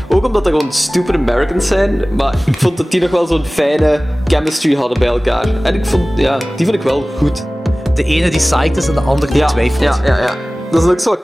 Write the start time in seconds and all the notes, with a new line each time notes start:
Already playing: D3 F3 A3 C4 E4 F4 C5
0.12 F1, kick
0.60 B5, finger snap
0.89 A5
1.09 F#1 G5
1.37 F5
1.56 G1 F3 G3 B3 D4 E4 F4 A4 B4
2.33 kick
2.54 finger snap
3.02 A1
3.30 A1
3.79 kick
3.99 B1
4.27 kick
4.47 finger snap
4.96 G#1, finger snap, kick
5.43 A1 A2 G3 A3 C4 G4 A4, kick, closed hi-hat
5.72 G3
5.88 G#4
5.92 C4 A4, kick, closed hi-hat
6.20 G3
6.41 C4 B4, finger snap, closed hi-hat
6.69 E4
6.89 B1 C4 C5, closed hi-hat
7.17 B1 E4
7.37 A2, closed hi-hat
7.65 G3, kick
7.86 C2 C4, kick, closed hi-hat
8.14 G3
8.34 C#2 C#3 G#3 A#3 C#4 D#4 F4 A#4, finger snap, closed hi-hat
8.62 F4
8.78 C5
8.82 B1 A#3 C#5, closed hi-hat
9.11 F4
9.30 C2 C3 G3 A3 C4 D4 E4 A4, closed hi-hat
9.59 G3
9.79 A3 B4, closed hi-hat
10.08 G3, kick
10.23 B4
10.28 A3 C5, finger snap, closed hi-hat
10.56 E4
10.76 D2 A3, kick, closed hi-hat